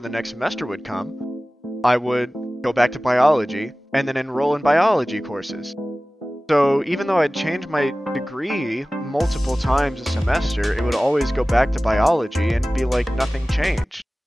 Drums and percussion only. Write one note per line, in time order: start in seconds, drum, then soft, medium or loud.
9.20 kick loud
9.20 closed hi-hat medium
9.20 crash medium
9.49 closed hi-hat medium
9.64 kick medium
9.78 closed hi-hat medium
10.06 snare loud
10.06 closed hi-hat medium
10.22 kick medium
10.35 closed hi-hat medium
10.50 closed hi-hat medium
10.64 snare medium
10.64 closed hi-hat medium
10.79 cross-stick medium
10.92 snare loud
10.92 closed hi-hat medium
11.21 closed hi-hat medium
11.49 kick loud
11.49 closed hi-hat medium
11.78 closed hi-hat medium
12.06 closed hi-hat medium
12.35 closed hi-hat medium
12.50 kick medium
12.63 closed hi-hat medium
12.78 closed hi-hat medium
12.92 snare medium
12.92 closed hi-hat medium
13.07 cross-stick loud
13.20 snare loud
13.20 closed hi-hat medium
13.49 kick medium
13.49 closed hi-hat medium
13.64 snare medium
13.78 kick loud
13.78 closed hi-hat medium